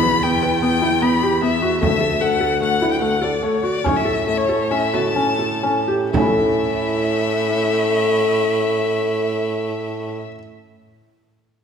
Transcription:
0.00 1.79 E2 medium
0.00 0.16 B4 medium
0.00 0.24 B5 loud
0.23 0.36 B3 medium
0.23 0.61 G5 medium
0.43 0.55 B4 medium
0.62 0.75 B3 medium
0.62 1.03 G5 medium
0.82 0.95 E4 medium
0.82 frame drum medium
1.02 1.15 B3 medium
1.02 1.42 B5 medium
1.23 1.35 G4 medium
1.23 frame drum soft
1.42 1.55 B3 medium
1.42 1.80 E5 medium
1.42 frame drum soft
1.62 1.75 F#4 medium
1.81 3.53 D2 medium
1.81 1.94 A3 medium
1.81 2.22 E5 medium
1.81 frame drum medium
2.01 2.14 A4 medium
2.21 2.34 A3 medium
2.21 2.61 F#5 medium
2.41 2.54 A4 medium
2.61 2.74 A3 medium
2.61 2.90 F#5 medium
2.82 2.95 E4 medium
2.82 frame drum soft
2.91 3.01 G5 medium
3.01 3.14 A3 medium
3.01 3.24 F#5 medium
3.22 3.35 A4 medium
3.22 3.45 D5 medium
3.22 frame drum soft
3.42 3.56 A3 medium
3.42 3.66 C#5 medium
3.42 frame drum soft
3.63 3.76 F#4 medium
3.63 3.87 D5 medium
3.84 6.08 A2 medium
3.84 3.98 C#4 medium
3.84 3.98 C#5 medium
3.84 frame drum medium
3.96 4.27 E5 medium
4.05 4.19 A4 medium
4.27 4.41 A3 medium
4.27 4.39 E5 medium
4.27 frame drum soft
4.37 4.72 C#5 medium
4.49 4.63 A4 medium
4.71 4.85 C#4 medium
4.71 4.96 E5 medium
4.93 5.08 F#4 medium
4.93 5.88 A5 medium
4.93 frame drum medium
5.16 5.31 C#4 medium
5.16 frame drum soft
5.39 5.54 A4 medium
5.39 frame drum soft
5.63 5.79 C#4 medium
5.88 6.03 G4 medium
5.88 frame drum soft
6.12 10.27 A2 medium
6.12 10.26 A3 medium
6.12 10.26 E5 medium
6.12 frame drum medium
6.17 10.31 C#4 medium
6.17 10.35 E4 medium
6.25 10.38 A4 medium

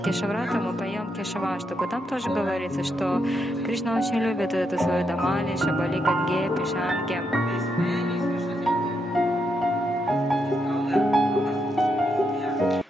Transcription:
0.00 2.22 A#2 soft
0.00 0.92 C#5 soft
0.00 0.92 F5 soft
0.00 0.52 A#5 soft
0.00 0.51 F6 soft
0.06 1.78 F3 soft
0.48 2.22 A#3 soft
0.48 1.79 A#5 soft
0.48 1.41 D#6 soft
1.36 2.23 C#4 soft
1.36 1.82 C#6 soft
1.79 2.25 C6 soft
2.24 4.74 F#2 soft
2.24 3.50 C#5 soft
2.24 3.48 A#5 soft
2.70 4.34 C#3 soft
3.12 4.75 A#3 soft
3.96 4.76 C#4 soft
3.96 4.35 F#5 medium
4.38 4.76 C#5 soft
4.78 7.29 F2 soft
4.78 6.01 C5 soft
4.78 6.01 D#5 soft
4.78 5.21 A5 medium
5.19 6.87 C3 soft
5.19 5.63 D#6 medium
5.61 7.29 D#3 soft
5.61 6.04 F6 medium
6.05 7.30 A5 medium
6.05 7.30 C6 medium
6.05 6.92 F6 medium
6.49 7.31 A3 soft
6.89 7.33 A6 medium
7.33 10.05 A#2 medium
7.33 9.61 C#6 medium
7.33 9.61 F6 soft
7.33 9.60 A#6 medium
7.78 9.61 F3 soft
8.21 10.04 C#4 medium
8.66 9.17 A#5 medium
9.15 10.06 F4 soft
9.15 9.60 F5 medium
9.62 10.09 F5 medium
10.08 12.57 C#3 soft
10.08 11.32 D#5 soft
10.08 10.28 G#5 medium
10.30 10.90 G#5 medium
10.51 11.34 G#4 soft
10.93 12.57 G#3 soft
10.93 11.15 F#5 medium
11.13 11.79 G#5 medium
11.36 12.17 G#4 soft
11.78 12.58 D#4 soft
11.78 11.97 F#5 medium
11.98 12.62 F5 medium
12.19 12.59 G#4 soft
12.59 12.81 F#2 medium
12.59 12.81 A#4 soft
12.59 12.81 D#5 medium

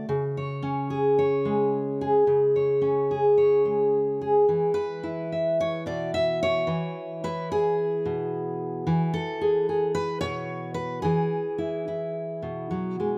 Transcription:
0.09 2.23 C#3 medium
0.37 1.18 C#5 medium
0.62 2.23 C#4 medium
0.90 2.01 G#4 medium
1.19 2.24 C#5 medium
1.45 3.65 G#3 medium
2.01 3.10 G#4 medium
2.27 4.44 C#3 medium
2.56 3.36 C#5 medium
2.81 4.44 C#4 medium
3.11 4.21 G#4 medium
3.38 4.45 C#5 medium
3.65 5.85 G#3 medium
4.21 4.74 G#4 medium
4.49 6.67 E3 medium
4.74 5.85 B4 loud
5.03 7.23 E4 medium
5.32 5.60 E5 soft
5.60 5.86 C#5 loud
5.86 6.68 B2 medium
5.86 6.13 D5 medium
6.14 6.41 E5 loud
6.43 7.79 C#5 loud
6.67 8.86 E3 medium
7.24 9.41 E4 medium
7.24 7.51 B4 medium
7.52 9.13 G#4 medium
8.05 8.87 B2 medium
8.87 11.04 E3 medium
9.14 9.94 A4 medium
9.41 9.69 G#4 medium
9.69 11.01 G#4 soft
9.95 10.20 B4 loud
10.21 11.04 B2 medium
10.21 10.74 C#5 loud
10.74 11.02 B4 medium
11.02 12.70 E3 medium
11.02 13.18 G#4 medium
11.58 11.86 E4 medium
11.88 13.18 E4 soft
12.42 13.18 B2 medium
12.71 12.98 F#3 medium
13.00 13.18 G#3 medium

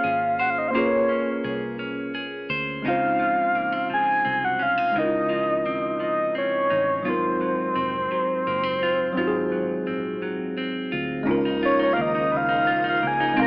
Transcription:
0.00 0.69 A#3 medium
0.00 0.74 A#3 medium
0.00 0.70 C#4 medium
0.00 1.09 C#4 medium
0.00 0.71 F4 medium
0.00 0.72 G#4 medium
0.00 1.44 G#4 medium
0.00 0.39 C5 medium
0.00 0.73 C5 medium
0.00 0.42 F5 medium
0.04 0.74 G#1 medium
0.39 0.75 C5 medium
0.39 0.51 F#5 medium
0.50 0.60 F5 medium
0.58 0.69 D#5 medium
0.68 2.79 A#3 medium
0.68 0.80 C5 soft
0.68 0.70 F5 medium
0.73 1.40 A#1 medium
0.73 2.85 A#3 medium
0.73 2.80 C#4 soft
0.73 2.81 F4 soft
0.73 2.49 C5 medium
0.77 2.82 G#4 soft
0.77 0.83 B4 soft
0.77 1.55 C#5 medium
0.85 2.86 A#4 medium
1.09 1.79 C#4 medium
1.44 2.46 C2 medium
1.44 2.14 G#4 medium
1.79 3.55 C#4 medium
2.15 2.85 G#4 soft
2.50 2.81 D2 medium
2.50 3.58 C5 medium
2.82 3.55 C#2 medium
2.82 4.94 C#3 medium
2.82 4.90 G#3 medium
2.82 4.91 C4 soft
2.82 4.59 D#4 medium
2.87 4.92 D#4 soft
2.87 4.93 F4 medium
2.87 4.94 C5 medium
2.87 3.88 F5 loud
3.19 3.89 F3 medium
3.55 3.87 A#1 medium
3.55 3.72 A#3 soft
3.72 4.24 C4 soft
3.90 5.29 F3 medium
3.90 4.46 G#5 loud
3.90 muted fingered electric bass stroke soft
4.25 4.92 C2 medium
4.25 5.65 C4 medium
4.44 4.64 F#5 medium
4.59 4.78 C#4 medium
4.59 5.00 F5 medium
4.78 4.94 D#4 soft
4.92 5.65 C#2 medium
4.92 7.01 C#3 soft
4.92 7.06 C#3 medium
4.92 7.00 G#3 medium
4.92 6.70 D#4 soft
4.96 7.02 D#4 soft
4.96 5.03 E4 soft
4.96 6.02 D#5 loud
5.00 7.04 A#4 medium
5.05 7.06 F4 medium
5.29 6.00 F3 medium
5.65 6.67 D#2 medium
5.65 6.35 C4 soft
6.00 7.40 F3 medium
6.00 6.35 D#5 medium
6.35 7.44 C4 medium
6.35 7.10 C#5 medium
6.70 7.03 A1 medium
6.70 7.05 D#4 medium
7.03 7.72 G#1 medium
7.03 9.16 G#2 medium
7.03 9.11 F#3 medium
7.03 7.12 B3 soft
7.03 9.13 D#4 soft
7.03 8.82 F4 medium
7.08 9.13 C4 medium
7.08 9.14 F4 soft
7.08 9.14 A#4 medium
7.08 10.58 C5 medium
7.41 8.11 F#3 soft
7.76 8.08 F1 medium
7.76 8.46 C4 medium
8.12 9.51 F#3 medium
8.47 9.13 F#1 medium
8.47 8.63 A#3 medium
8.63 9.86 C4 soft
8.83 9.17 F4 medium
9.13 11.21 F#3 medium
9.13 11.22 C4 medium
9.17 9.88 G#1 medium
9.17 11.26 G#2 medium
9.17 11.23 D#4 medium
9.17 10.92 F4 medium
9.17 11.24 F4 medium
9.17 9.25 F#4 medium
9.27 11.28 G#4 medium
9.52 10.21 F#3 soft
9.87 10.89 A#1 medium
9.87 10.56 C4 soft
10.22 11.34 F#3 soft
10.57 11.34 C4 medium
10.92 11.24 D2 medium
10.92 11.48 F4 medium
11.23 13.35 C#3 medium
11.23 12.31 C#3 medium
11.23 13.35 F3 medium
11.23 13.32 G#3 medium
11.23 13.46 A#3 medium
11.23 13.33 C#4 medium
11.23 13.35 D#4 medium
11.23 13.34 D#4 medium
11.28 11.94 C#2 medium
11.28 13.35 F4 medium
11.28 13.35 A#4 medium
11.45 11.79 D#4 medium
11.63 12.67 F4 medium
11.63 11.80 C#5 medium
11.79 12.14 D#4 medium
11.79 11.95 C#5 medium
11.93 13.02 A#3 medium
11.93 12.03 F5 medium
11.99 12.99 D#2 medium
11.99 12.38 D#5 medium
12.15 12.48 D#4 medium
12.32 13.44 C#3 medium
12.37 12.87 F5 medium
12.49 12.84 D#4 medium
12.67 13.46 F4 medium
12.84 13.20 D#4 medium
12.89 13.08 F5 medium
13.03 13.35 C#2 medium
13.03 13.36 A#3 medium
13.07 13.40 G#5 medium
13.20 13.46 D#4 medium
13.34 13.46 C3 medium
13.34 13.46 G#3 medium
13.34 13.46 C4 medium
13.34 13.46 D#4 medium
13.38 13.46 C2 loud
13.38 13.46 A#4 medium
13.38 13.46 F5 medium
13.38 13.46 A#5 loud

